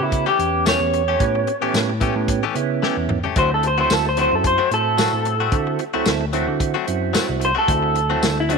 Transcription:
Already playing: B3 C#4 F#4
0.00 C#3 E4
0.12 muted clean electric guitar stroke, kick, closed hi-hat
0.26 E3 A3 C#4 G4
0.38 E2 B3 C#4 G4, muted clean electric guitar stroke, closed hi-hat
0.66 E3 A3 C#4 G4 C#5, snare, closed hi-hat, tambourine
0.81 E2, muted clean electric guitar stroke
0.93 muted clean electric guitar stroke, closed hi-hat
1.08 A3 C#4 G4
1.20 A2 B3 C#4 G4, kick, closed hi-hat
1.35 muted clean electric guitar stroke
1.47 muted clean electric guitar stroke, closed hi-hat
1.61 A2 E3 A3 B3 C#4 G4
1.74 A2, snare, closed hi-hat, tambourine
1.89 muted clean electric guitar stroke
2.01 E3 A3 B3 C#4 G4, kick, closed hi-hat
2.16 A2, muted clean electric guitar stroke
2.28 muted clean electric guitar stroke, kick, closed hi-hat
2.43 E3 A3 C#4 G4
2.54 C#3 B3 C#4 E4, closed hi-hat
2.83 E3 A3 C#4 G4, snare
2.97 E2, muted clean electric guitar stroke
3.09 muted clean electric guitar stroke, mid tom
3.23 A3 C#4 G4, floor tom
3.36 D2 F#3 A3 C4 E4 F#4 C5, kick, closed hi-hat
3.51 A4, muted clean electric guitar stroke
3.63 muted clean electric guitar stroke, closed hi-hat
3.67 C5
3.77 F#3 A3 C4 E4 F#4 C5
3.90 D2 A4, snare, closed hi-hat, tambourine
4.05 C5, muted clean electric guitar stroke
4.16 F#3 A3 C4 E4 F#4, closed hi-hat
4.21 C5
4.32 F#2 A4, muted clean electric guitar stroke
4.44 C5, muted clean electric guitar stroke, kick, closed hi-hat
4.58 F#3 A3 C4 F#4
4.71 A2 C4 E4 F#4 A4, muted clean electric guitar stroke, closed hi-hat
4.98 F#3 A3 C4 F#4, snare, closed hi-hat, tambourine
5.13 A2, muted clean electric guitar stroke
5.25 muted clean electric guitar stroke, closed hi-hat
5.40 A3 C4 F#4
5.52 D3 C4 E4 F#4, kick, closed hi-hat
5.67 muted clean electric guitar stroke
5.79 muted clean electric guitar stroke, closed hi-hat
5.93 D2 F#3 A3 C4 E4 F#4 A4
6.05 D2, snare, closed hi-hat, tambourine
6.21 muted clean electric guitar stroke
6.33 F#3 A3 C4 E4 F#4, closed hi-hat
6.47 D3, muted clean electric guitar stroke
6.60 muted clean electric guitar stroke, kick, closed hi-hat
6.74 F#3 A3 C4 F#4
6.87 F#2 C4 E4 F#4, muted clean electric guitar stroke, closed hi-hat
7.13 F#3 A3 C4 F#4, snare, closed hi-hat, tambourine
7.28 C2, muted clean electric guitar stroke
7.40 muted clean electric guitar stroke, closed hi-hat
7.45 C5
7.55 A3 C4 F#4 A4
7.68 D2 C4 E4 F#4, kick, closed hi-hat
7.83 muted clean electric guitar stroke
7.95 muted clean electric guitar stroke, closed hi-hat
8.09 F#3 A3 C4 E4 F#4 A4
8.23 D2, snare, closed hi-hat, tambourine
8.37 E4, muted clean electric guitar stroke
8.49 F#3 A3 C4 E4 F#4, closed hi-hat
8.53 D4

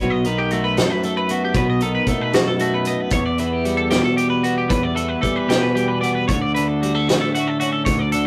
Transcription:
Already playing: B1 C#5
0.01 B2
0.10 D#5
0.25 D#3 B4, closed hi-hat
0.38 G4
0.51 A3 F#4, closed hi-hat
0.64 B4
0.77 F#2 A4, snare, closed hi-hat
0.90 B4
1.03 A3 A4, closed hi-hat
1.17 B4
1.29 B3 F#4, closed hi-hat
1.45 G4
1.54 B1 B2 B4, kick, closed hi-hat
1.70 D#5
1.81 D#3 A4, closed hi-hat
1.95 B4
2.07 B2 A3 A4, kick, closed hi-hat
2.21 B4
2.33 F#2 F#4, snare, closed hi-hat
2.48 A4
2.59 A3 F#4, closed hi-hat
2.74 B4
2.85 B3 D#5, closed hi-hat
3.00 B4
3.10 E2 C#5, kick, closed hi-hat
3.26 D5
3.38 E3 B4, closed hi-hat
3.52 G4
3.65 G3 F#4, closed hi-hat
3.77 A4
3.90 B2 G4, snare, closed hi-hat
4.04 A4
4.16 G3 G4, closed hi-hat
4.30 B4
4.43 B3 F#4, closed hi-hat
4.58 G4
4.69 E2 B4, kick, closed hi-hat
4.83 D5
4.95 E3 A4, closed hi-hat
5.08 B4
5.22 E3 G3 A4, kick, closed hi-hat
5.36 B4
5.48 B2 G4, snare, closed hi-hat
5.62 B4
5.75 G3 G4, closed hi-hat
5.88 B4
6.01 B3 D5, closed hi-hat
6.15 B4
6.28 D2 C#5, kick, closed hi-hat
6.42 D5
6.55 D3 B4, closed hi-hat
6.68 A4
6.81 G3 F#4, closed hi-hat
6.95 A3 A4
7.08 A2 F#4, snare, closed hi-hat
7.21 A4
7.35 A3 F#4, closed hi-hat
7.48 A4
7.60 C#4 F#4, closed hi-hat
7.72 A4
7.85 D2 C#5, kick, closed hi-hat
7.99 D5
8.12 D3 A4, closed hi-hat

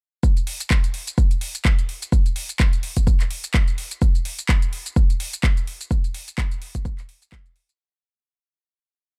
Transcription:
0.23 kick, shaker
0.37 closed hi-hat, shaker
0.47 open hi-hat
0.60 closed hi-hat, shaker
0.71 kick, clap, shaker
0.84 closed hi-hat, shaker
0.94 open hi-hat
1.07 closed hi-hat, shaker
1.18 kick, shaker
1.31 closed hi-hat, shaker
1.41 open hi-hat
1.55 closed hi-hat, shaker
1.65 kick, clap, shaker
1.79 closed hi-hat, shaker
1.89 open hi-hat
2.02 closed hi-hat, shaker
2.12 kick, shaker
2.26 closed hi-hat, shaker
2.36 open hi-hat
2.49 closed hi-hat, shaker
2.60 kick, clap, shaker
2.73 closed hi-hat, shaker
2.83 open hi-hat
2.97 kick, closed hi-hat, shaker
3.07 kick, shaker
3.20 clap, closed hi-hat, shaker
3.31 open hi-hat
3.44 closed hi-hat, shaker
3.54 kick, clap, shaker
3.68 closed hi-hat, shaker
3.78 open hi-hat
3.91 closed hi-hat, shaker
4.02 kick, shaker
4.15 closed hi-hat, shaker
4.25 open hi-hat
4.39 closed hi-hat, shaker
4.49 kick, clap, shaker
4.62 closed hi-hat, shaker
4.73 open hi-hat
4.86 closed hi-hat, shaker
4.96 kick, shaker
5.10 closed hi-hat, shaker
5.20 open hi-hat
5.33 closed hi-hat, shaker
5.43 kick, clap, shaker
5.57 closed hi-hat, shaker
5.67 open hi-hat
5.81 closed hi-hat, shaker
5.91 kick, shaker
6.04 closed hi-hat, shaker
6.14 open hi-hat
6.28 closed hi-hat, shaker
6.38 kick, clap, shaker
6.51 closed hi-hat, shaker
6.62 open hi-hat
6.75 kick, closed hi-hat, shaker
6.85 kick, shaker
6.98 clap, closed hi-hat, shaker
7.09 open hi-hat
7.22 closed hi-hat, shaker
7.32 kick, clap, shaker
7.46 closed hi-hat, shaker
7.56 open hi-hat
7.69 closed hi-hat, shaker

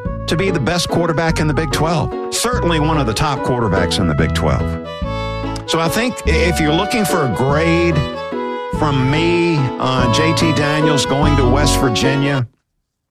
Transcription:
0.05 A1 C#5
0.18 C#5
0.33 C#5
0.47 B3 C#4 E4 A4 D5
0.70 C#5
0.89 B3 C#4 E4 A4 B4
1.11 B4
1.29 F#1 A#4
1.53 G#4
1.71 A#3 C#4 F#4 A#4
2.11 A#3 C#4 F#4 A#4
2.35 C#5
2.46 C#5
2.53 B1 B4
2.94 C#4 D4 F#4 G#4 B4
3.18 A4
3.35 C#4 D4 F#4 B4
3.60 B4
3.76 E2 B3 E4 A4 B4
3.90 F#5
4.01 E5
4.18 E2 B3 E4 G#4 B4
4.59 B3 E4 G#4 B4
4.85 B4 D5
5.02 A1 A4 C#5
5.43 C#4 E4 A4 C#5
5.67 G#4 B4
5.84 C#4 E4 A4 C#5
6.07 A4 C#5
6.25 D2 F#4 B4
6.49 D5 F#5
6.67 D4 E4 F#4 A4
7.08 D4 E4 F#4 A4
7.32 G#4 B4
7.49 E2 C#5
7.53 G#4
7.91 B3 E4 F#4 G#4 B4 D5
8.14 A4 C#5
8.31 B3 E4 F#4 G#4 B4
8.73 A1 E4 A4
9.15 B3 C#4 E4 A4
9.57 B3 C#4 E4 A4
9.79 G#4 B4
9.99 A1 E4 A4 C#5
10.39 B3 C#4 E4 A4 B4 D5
10.62 A4 C#5
10.81 B3 C#4 E4 A4 B4
11.02 G#4 B4
11.21 F#1 E4 G#4
11.42 D4 F#4
11.62 A#3 C#4 E4 F#4 A#4
12.02 A#3 C#4 E4 F#4 A#4
12.23 A#4 C#5
12.29 B4 D5
12.33 A#4 C#5

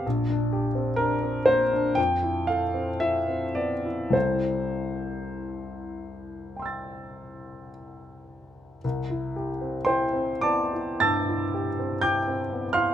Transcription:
0.06 A#1
0.30 D4
0.53 G4
0.75 C4
0.96 D4 A#4
1.23 C4
1.46 A#3 C5
1.73 D4
1.95 F2 G5
2.23 E4
2.47 A4 F5
2.74 C4
3.00 E4 E5
3.28 C4
3.55 B3 D5
3.85 E4
4.09 C2 G3 C4 E4 C5
4.14 A4
6.56 G5 C6
6.62 E6 A6
8.84 C2
9.10 E4
9.36 G4
9.61 C4
9.85 E4 C5 G5 C6
10.13 C4
10.41 B3 D5 A5 D6
10.73 E4
11.00 G2 A5 E6 A6
11.29 E4
11.54 G4
11.79 C4
12.01 E4 G5 D6 G6
12.28 C4
12.52 B3
12.73 E4 F5 C6 F6

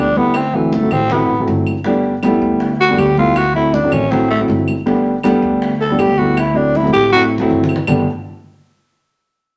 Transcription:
Already playing: D2
0.00 D4
0.16 G3 A3 B3 E4, high bongo, high conga
0.34 C4, high bongo, high conga, claves
0.53 E3 F#3 A3 C4 E4, high bongo, high conga
0.72 A3, high bongo, high conga
0.82 F#3 A3 C4 E4
0.91 A1 C4, high conga, low conga, claves
1.10 F#3 A3 B3 C4 E4, high bongo, high conga, low conga
1.29 A1, high bongo, high conga
1.40 F#3 A3 C4 E4
1.47 G1, high bongo, low bongo, high conga
1.66 high bongo, high conga, claves
1.84 G3 A3 B3 D4, high bongo, high conga
2.03 high bongo, high conga
2.23 G3 A3 B3 E4, high bongo, high conga, claves
2.41 D2, high conga
2.60 high bongo, high conga
2.79 F#4, high bongo, high conga
2.89 G3 A3 B3 D4
2.97 D2 G4, high bongo, low bongo, high conga, claves
3.17 G3 A3 B3 E4 F4, high bongo, high conga
3.36 F#4, high bongo, claves
3.54 F#3 A3 C4 E4, high bongo, high conga
3.74 D4, high bongo, high conga
3.83 F#3 A3 C4 D4
3.91 A1 C#4, high conga, low conga, claves
4.11 F#3 A3 C4 E4, high bongo, high conga, low conga
4.31 A3, high bongo
4.40 F#3 A3 C4 E4
4.48 G1, high bongo, low bongo, high conga
4.68 high bongo, high conga, claves
4.86 G3 A3 B3 D4, high bongo, high conga
5.06 high bongo, high conga
5.23 G3 A3 B3 D4, high bongo, high conga, claves
5.42 D2, high conga
5.62 high bongo, high conga
5.81 A4, high bongo, high conga
5.90 G3 A3 B3 D4
5.99 D2 G4, high bongo, low bongo, high conga, claves
6.17 G3 A3 B3 E4 F#4, high bongo, high conga
6.37 E4, high bongo, high conga, claves
6.54 F#3 A3 C4 D4 E4, high bongo, high conga
6.75 E4, high bongo, high conga
6.82 F#3 A3 C4 E4
6.87 high conga
6.93 A1 G4, claves
7.12 F#3 A3 C4 E4 F#4, high bongo
7.32 high bongo
7.38 F#3 A3 C4 E4, low conga
7.50 G1, high bongo, low bongo, low conga
7.64 low conga
7.69 high bongo, claves
7.76 low conga
7.87 G1 G3 A3 B3 D4, low bongo, low conga, claves

